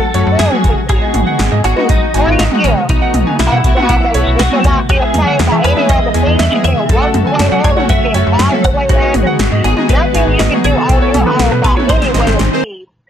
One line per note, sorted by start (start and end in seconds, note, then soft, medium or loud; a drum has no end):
0.00 0.39 A4 loud
0.14 0.24 F#2 loud
0.14 0.43 F#3 medium
0.14 0.43 A3 medium
0.14 0.43 C#4 medium
0.14 0.43 F#4 medium
0.14 0.22 C#5 medium
0.14 closed hi-hat medium
0.27 0.36 F#2 loud
0.39 0.49 F#2 loud
0.39 0.74 G#4 medium
0.39 snare loud
0.39 closed hi-hat medium
0.52 0.81 F#3 medium
0.52 0.81 A3 medium
0.52 0.81 C#4 medium
0.52 0.81 F#4 medium
0.52 mid tom loud
0.64 0.74 F#1 medium
0.64 kick medium
0.64 closed hi-hat medium
0.89 0.99 G#1 loud
0.89 1.47 G#3 medium
0.89 1.47 B3 medium
0.89 1.47 D#4 medium
0.89 1.47 F#4 medium
0.89 1.64 G#4 loud
0.89 kick loud
0.89 closed hi-hat medium
1.02 1.09 D#5 medium
1.14 1.24 G#1 loud
1.14 closed hi-hat medium
1.14 mid tom loud
1.27 1.34 F#5 medium
1.39 1.49 G#1 loud
1.39 snare loud
1.39 closed hi-hat medium
1.52 1.61 G#2 medium
1.52 1.59 D#5 medium
1.64 1.74 G#1 loud
1.64 1.74 G#3 medium
1.64 1.74 B3 medium
1.64 1.74 D#4 medium
1.64 1.88 F#4 medium
1.64 1.74 G#4 medium
1.64 closed hi-hat medium
1.64 cowbell medium
1.77 2.06 G#3 medium
1.77 2.06 B3 medium
1.77 2.06 D#4 medium
1.77 2.06 F#4 medium
1.77 1.84 D#5 medium
1.77 mid tom medium
1.89 1.99 G#1 loud
1.89 2.64 D#4 medium
1.89 2.04 D#5 medium
1.89 kick loud
1.89 closed hi-hat medium
2.14 2.24 G#1 loud
2.14 2.43 G#3 medium
2.14 2.43 B3 medium
2.14 2.43 D#4 medium
2.14 2.43 F#4 medium
2.14 2.22 G#5 medium
2.14 closed hi-hat medium
2.27 2.36 G#1 loud
2.39 2.49 G#1 loud
2.39 2.75 D#5 loud
2.39 snare loud
2.39 closed hi-hat medium
2.52 2.81 G#3 medium
2.52 2.81 B3 medium
2.52 2.81 D#4 medium
2.52 2.81 F#4 medium
2.52 mid tom loud
2.64 2.74 A1 medium
2.64 2.71 C#4 medium
2.64 closed hi-hat medium
2.89 2.99 B1 loud
2.89 3.47 E3 medium
2.89 3.47 A3 medium
2.89 3.47 B3 medium
2.89 3.36 D#4 medium
2.89 3.47 F#4 medium
2.89 kick loud
2.89 closed hi-hat medium
3.02 3.09 F#5 medium
3.14 3.24 B1 loud
3.14 closed hi-hat medium
3.14 mid tom loud
3.27 3.34 G#5 medium
3.27 mid tom medium
3.39 3.49 B1 loud
3.39 3.82 E4 medium
3.39 snare loud
3.39 closed hi-hat medium
3.52 3.61 B2 loud
3.52 3.59 F#5 medium
3.64 3.74 B1 loud
3.64 3.74 A3 medium
3.64 3.74 B3 medium
3.64 3.74 E4 medium
3.64 3.74 F#4 medium
3.64 kick loud
3.64 closed hi-hat medium
3.77 4.06 A3 medium
3.77 4.06 B3 medium
3.77 4.06 E4 medium
3.77 4.06 F#4 medium
3.77 3.84 F#5 medium
3.77 mid tom medium
3.83 3.89 F#4 medium
3.89 3.99 B1 loud
3.89 4.41 E4 medium
3.89 4.04 F#5 medium
3.89 kick loud
3.89 closed hi-hat medium
4.14 4.24 B1 loud
4.14 4.43 A3 medium
4.14 4.43 B3 medium
4.14 4.43 E4 medium
4.14 4.43 F#4 medium
4.14 4.22 C#5 medium
4.14 closed hi-hat medium
4.27 4.36 B1 loud
4.39 4.49 B1 loud
4.39 4.74 F#4 medium
4.39 snare loud
4.39 closed hi-hat medium
4.52 4.81 A3 medium
4.52 4.81 B3 medium
4.52 4.81 E4 medium
4.52 4.81 F#4 medium
4.52 mid tom loud
4.64 4.74 D#2 medium
4.64 kick medium
4.64 closed hi-hat medium
4.89 4.99 E2 loud
4.89 6.87 E3 medium
4.89 5.47 G#3 medium
4.89 5.47 B3 medium
4.89 6.87 B3 medium
4.89 5.47 E4 medium
4.89 5.47 G#4 medium
4.89 5.64 G#4 loud
4.89 kick loud
4.89 closed hi-hat medium
5.02 5.09 E5 medium
5.14 5.24 E2 loud
5.14 closed hi-hat medium
5.14 mid tom loud
5.27 5.34 F#5 medium
5.39 5.49 E2 loud
5.39 snare loud
5.39 closed hi-hat medium
5.52 5.61 E3 medium
5.52 5.59 E5 medium
5.64 5.74 E2 loud
5.64 5.74 G#3 medium
5.64 5.74 B3 medium
5.64 5.74 E4 medium
5.64 5.74 G#4 medium
5.64 5.89 B4 medium
5.64 closed hi-hat medium
5.64 cowbell medium
5.77 6.06 G#3 medium
5.77 6.06 B3 medium
5.77 6.06 E4 medium
5.77 6.06 G#4 medium
5.77 5.84 E5 medium
5.77 mid tom medium
5.89 5.99 E2 loud
5.89 6.64 D#5 loud
5.89 6.04 E5 medium
5.89 kick loud
5.89 closed hi-hat medium
6.14 6.24 E2 loud
6.14 6.43 G#3 medium
6.14 6.43 B3 medium
6.14 6.43 E4 medium
6.14 6.43 G#4 medium
6.14 6.22 G#5 medium
6.14 closed hi-hat medium
6.27 6.36 E2 loud
6.39 6.49 E2 loud
6.39 6.75 E5 loud
6.39 snare loud
6.39 closed hi-hat medium
6.52 6.81 G#3 medium
6.52 6.81 B3 medium
6.52 6.81 E4 medium
6.52 6.81 G#4 medium
6.52 mid tom loud
6.64 6.74 E2 medium
6.64 6.90 E5 loud
6.64 closed hi-hat medium
6.89 6.99 F#2 loud
6.89 8.87 C#3 medium
6.89 8.87 F#3 medium
6.89 7.47 A3 medium
6.89 8.87 A3 medium
6.89 7.47 C#4 medium
6.89 8.87 F#4 medium
6.89 7.47 F#4 medium
6.89 7.47 A4 medium
6.89 7.60 A4 loud
6.89 kick loud
6.89 closed hi-hat medium
7.02 7.09 F#5 medium
7.14 7.24 F#2 loud
7.14 closed hi-hat medium
7.14 mid tom loud
7.27 7.34 G#5 medium
7.39 7.49 F#2 loud
7.39 snare loud
7.39 closed hi-hat medium
7.52 7.61 F#3 loud
7.52 7.59 F#5 medium
7.64 7.74 F#2 loud
7.64 7.74 A3 medium
7.64 7.74 C#4 medium
7.64 7.74 F#4 medium
7.64 7.74 G#4 medium
7.64 7.88 C#5 loud
7.64 kick loud
7.64 closed hi-hat medium
7.64 cowbell medium
7.77 8.06 A3 medium
7.77 8.06 C#4 medium
7.77 8.06 F#4 medium
7.77 8.06 A4 medium
7.77 7.84 F#5 medium
7.77 mid tom medium
7.89 7.99 F#2 loud
7.89 8.64 E5 loud
7.89 8.04 F#5 medium
7.89 kick loud
7.89 closed hi-hat medium
8.14 8.24 F#2 loud
8.14 8.43 A3 medium
8.14 8.43 C#4 medium
8.14 8.43 F#4 medium
8.14 8.43 A4 medium
8.14 8.22 C#5 medium
8.14 closed hi-hat medium
8.27 8.36 F#2 loud
8.39 8.49 F#2 loud
8.39 snare loud
8.39 closed hi-hat medium
8.52 8.81 A3 medium
8.52 8.81 C#4 medium
8.52 8.81 F#4 medium
8.52 8.81 A4 medium
8.52 mid tom loud
8.64 8.74 F#1 medium
8.64 8.71 F#5 loud
8.64 kick medium
8.64 closed hi-hat medium
8.89 8.99 G#1 loud
8.89 10.87 D#3 medium
8.89 10.87 G#3 medium
8.89 11.86 B3 medium
8.89 9.47 B3 medium
8.89 9.47 D#4 medium
8.89 10.87 F#4 medium
8.89 9.47 F#4 medium
8.89 9.67 F#4 loud
8.89 9.47 G#4 medium
8.89 kick loud
8.89 closed hi-hat medium
9.02 9.09 D#5 medium
9.14 9.24 G#1 loud
9.14 closed hi-hat medium
9.14 mid tom loud
9.27 9.34 F#5 medium
9.39 9.49 G#1 loud
9.39 snare loud
9.39 closed hi-hat medium
9.52 9.61 G#2 medium
9.52 9.59 D#5 medium
9.64 9.74 G#1 loud
9.64 9.74 B3 medium
9.64 9.74 D#4 medium
9.64 9.74 F#4 medium
9.64 9.74 G#4 medium
9.64 9.89 G#4 medium
9.64 closed hi-hat medium
9.64 cowbell medium
9.77 10.06 B3 medium
9.77 10.06 D#4 medium
9.77 10.06 F#4 medium
9.77 10.06 G#4 medium
9.77 9.84 D#5 medium
9.77 mid tom medium
9.89 9.99 G#1 loud
9.89 10.64 B4 loud
9.89 10.04 D#5 medium
9.89 kick loud
9.89 closed hi-hat medium
10.14 10.24 G#1 medium
10.14 10.43 B3 medium
10.14 10.43 D#4 medium
10.14 10.43 F#4 medium
10.14 10.43 G#4 medium
10.14 10.22 G#5 medium
10.14 closed hi-hat medium
10.27 10.36 G#1 loud
10.39 10.49 G#1 loud
10.39 10.74 D#5 loud
10.39 snare loud
10.39 closed hi-hat medium
10.52 10.81 B3 medium
10.52 10.81 D#4 medium
10.52 10.81 F#4 medium
10.52 10.81 G#4 medium
10.52 mid tom medium
10.64 10.74 A1 medium
10.64 11.67 A4 loud
10.64 closed hi-hat medium
10.89 10.99 B1 loud
10.89 11.88 E3 medium
10.89 11.88 A3 medium
10.89 11.47 B3 medium
10.89 11.47 E4 medium
10.89 11.88 F#4 medium
10.89 11.47 F#4 medium
10.89 11.47 A4 medium
10.89 kick loud
10.89 closed hi-hat medium
11.02 11.09 C#5 medium
11.14 11.24 B1 loud
11.14 closed hi-hat medium
11.14 mid tom loud
11.27 11.34 B4 medium
11.27 mid tom medium
11.39 11.49 B1 loud
11.39 snare loud
11.39 closed hi-hat medium
11.52 11.61 B2 loud
11.52 11.59 B4 medium
11.64 11.74 B1 loud
11.64 11.74 B3 medium
11.64 11.74 E4 medium
11.64 11.74 F#4 medium
11.64 11.74 G#4 medium
11.64 11.71 B4 loud
11.64 kick loud
11.64 closed hi-hat medium
11.77 11.89 B3 medium
11.77 11.89 E4 medium
11.77 11.89 F#4 medium
11.77 11.89 A4 medium
11.77 11.84 C#5 medium
11.77 mid tom medium
11.89 11.99 G#1 loud
11.89 12.64 C3 medium
11.89 12.64 D#3 medium
11.89 12.64 G#3 medium
11.89 12.09 C4 medium
11.89 12.09 D#4 medium
11.89 12.09 G#4 medium
11.89 12.04 C5 medium
11.89 12.09 C5 medium
11.89 12.60 C5 medium
11.89 kick loud
11.89 snare medium
11.89 closed hi-hat medium
12.02 snare medium
12.14 12.24 G#1 loud
12.14 12.43 C4 medium
12.14 12.43 D#4 medium
12.14 12.43 G#4 medium
12.14 12.43 C5 medium
12.14 12.22 D#5 medium
12.14 snare medium
12.14 closed hi-hat medium
12.27 12.36 G#1 loud
12.27 snare medium
12.39 12.49 G#1 loud
12.39 snare medium
12.39 closed hi-hat medium
12.52 12.64 C4 medium
12.52 12.64 D#4 medium
12.52 12.64 G#4 medium
12.52 12.64 C5 loud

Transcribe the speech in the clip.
extend to you this free gift of salvation. It cannot be obtained by any other means. You can't work your way to heaven. You can't buy your way to heaven. Nothing you can do on your own by any way of deed